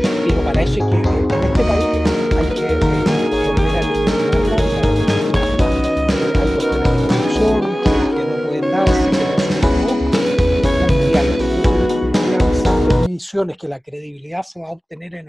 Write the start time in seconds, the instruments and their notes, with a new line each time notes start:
Already playing: fm electric piano B3 D#4 F#4 A#4
0.04 fm electric piano B3 D#4 F#4 C#5, alto saxophone A#4, snare, closed hi-hat
0.29 analog synth bass C#2, fm electric piano B3 D#4 F#4 G#4, kick, closed hi-hat
0.54 analog synth bass G#1, fm electric piano C4 D#4 F#4 G#4, kick, high tom
0.67 analog synth bass G#1, high tom
0.79 analog synth bass G#2, fm electric piano C4 D#4 F#4 G#4 G#5
0.92 mid tom
1.04 analog synth bass C2, fm electric piano C4 D#4 F#4 G#4 C6, mid tom
1.30 analog synth bass C#2, fm electric piano C4 D#4 F#4 G#4, alto saxophone C#5, floor tom
1.42 floor tom
1.55 analog synth bass D#2, string machine D#3 F#3 A#3 F#4, fm electric piano A#3 D#4 F#4 A#4, analog polysynth A#3 D#4 F#4, alto saxophone D#5, kick, crash
1.68 closed hi-hat
1.80 fm electric piano A#3 D#4 F#4 A#4, closed hi-hat
1.93 analog synth bass D#2, closed hi-hat
2.06 fm electric piano A#3 D#4 F#4 G#4, alto saxophone A#4, snare, clap
2.19 closed hi-hat
2.31 analog synth bass C#2, fm electric piano A#3 D#4 F#4 A#4, kick, closed hi-hat
2.43 closed hi-hat
2.50 alto saxophone B4
2.56 fm electric piano A#3 D#4 F#4 A#4, alto saxophone A#4, closed hi-hat
2.69 analog synth bass D#2, closed hi-hat
2.81 analog synth bass D#3, fm electric piano A#3 D#4 F#4 A#4, kick, closed hi-hat
2.94 closed hi-hat
3.06 analog synth bass D#3, fm electric piano A#3 D#4 F#4 A#4, alto saxophone G#4, snare, clap
3.19 closed hi-hat
3.31 analog synth bass G#1, string machine G#3 A#3 G#4, fm electric piano A#3 D#4 G#4 A#4, analog polysynth G#4 A#4 C#5, open hi-hat
3.44 analog synth bass F#1, closed hi-hat
3.57 analog synth bass G#1, alto saxophone G#4, kick, closed hi-hat
3.70 closed hi-hat
3.82 fm electric piano A#3 D#4 G#4 A#4, closed hi-hat
3.95 analog synth bass G#1, closed hi-hat
4.07 fm electric piano A#3 D#4 G#4 A#4, alto saxophone A#4, snare, clap
4.20 closed hi-hat
4.32 analog synth bass F#1, fm electric piano A#3 D#4 G#4 A#4, kick, closed hi-hat
4.43 alto saxophone F#4 G#4, closed hi-hat
4.57 fm electric piano A#3 D#4 G#4 A#4, alto saxophone G#4, kick, closed hi-hat
4.70 analog synth bass G#1, closed hi-hat
4.83 analog synth bass G#2, fm electric piano A#3 D#4 G#4 A#4, kick, closed hi-hat
4.96 closed hi-hat
5.08 analog synth bass G#2, fm electric piano A#3 D#4 G#4 A#4, alto saxophone G#4, snare, clap
5.21 closed hi-hat
5.33 analog synth bass G#1, fm electric piano A#3 D#4 G#4 A#4, alto saxophone C#5, kick, open hi-hat
5.46 analog synth bass A#1, closed hi-hat
5.58 analog synth bass B1, string machine B3 C#4 F#4, fm electric piano C#4 D#4 F#4 B4, alto saxophone D#5, kick, closed hi-hat
5.72 closed hi-hat
5.84 fm electric piano C#4 D#4 F#4 B4, closed hi-hat
5.96 analog synth bass C#2, closed hi-hat
6.09 fm electric piano C#4 D#4 F#4 B4, alto saxophone A#4, snare, clap
6.22 closed hi-hat
6.34 analog synth bass B1, fm electric piano C#4 D#4 F#4 B4, kick, closed hi-hat
6.47 closed hi-hat
6.59 analog polysynth B3 D#4 F#4, fm electric piano C#4 D#4 F#4 B4, alto saxophone A#4, closed hi-hat
6.71 analog synth bass B1, closed hi-hat
6.85 analog synth bass B2, fm electric piano C#4 D#4 F#4 B4, kick, closed hi-hat
6.98 closed hi-hat
7.09 analog synth bass B2, fm electric piano C#4 D#4 F#4 B4, alto saxophone G#4, snare, clap
7.23 closed hi-hat
7.34 analog synth bass B1, fm electric piano C#4 D#4 F#4 B4, open hi-hat
7.47 analog synth bass A#1, closed hi-hat
7.62 alto saxophone G#4
7.85 analog synth bass B1, fm electric piano C#4 D#4 F#4 B4, analog polysynth D#4 F#4 B4, kick, snare, crash
8.12 alto saxophone A#4
8.62 alto saxophone C#5
8.86 analog synth bass B1, fm electric piano C#4 D#4 F#4 B4, analog polysynth D#4 F#4 B4, kick, snare, crash
9.12 alto saxophone C#5, snare
9.38 snare
9.50 snare
9.62 analog synth bass C#2, string machine C#3 G#3 B3 E4, fm electric piano B3 C#4 E4 G#4 B4, kick, crash
9.88 fm electric piano B3 C#4 E4 G#4 B4, closed hi-hat
10.00 analog synth bass C#2
10.13 fm electric piano B3 C#4 E4 G#4 B4, alto saxophone B4, snare, clap, closed hi-hat, tambourine
10.26 closed hi-hat
10.38 analog synth bass E2, fm electric piano B3 C#4 E4 G#4 B4, kick, closed hi-hat
10.64 fm electric piano B3 C#4 E4 G#4 B4, alto saxophone C#5, kick, closed hi-hat
10.77 analog synth bass C#2
10.89 analog synth bass C#3, fm electric piano B3 C#4 E4 G#4 B4, alto saxophone B4, kick, closed hi-hat
11.02 closed hi-hat
11.14 analog synth bass C#2, fm electric piano B3 C#4 E4 G#4 B4, snare, clap, closed hi-hat, tambourine
11.39 analog synth bass A#1, fm electric piano B3 C#4 E4 G#4 B4, alto saxophone F#4, open hi-hat
11.64 analog synth bass B1, string machine D#3 F#4, fm electric piano B3 D#4 F#4 G#4 B4, kick, closed hi-hat
11.89 fm electric piano B3 D#4 F#4 G#4 B4, closed hi-hat
12.02 analog synth bass B1
12.14 fm electric piano B3 D#4 F#4 G#4 B4, snare, clap, closed hi-hat, tambourine
12.40 analog synth bass C#2, fm electric piano B3 D#4 F#4 G#4 B4, kick, closed hi-hat
12.65 fm electric piano B3 D#4 F#4 G#4 A#4, kick, closed hi-hat
12.78 analog synth bass B1
12.90 analog synth bass B2, fm electric piano B3 D#4 F#4 G#4 B4, kick, closed hi-hat
13.03 closed hi-hat